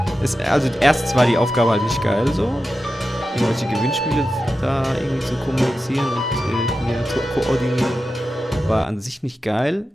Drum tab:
RD |xxxxxxxxxxxx|xxxxxxxxxxxx|
SD |---o-----o--|---o-o---o--|
BD |o----oo----o|o----oo----o|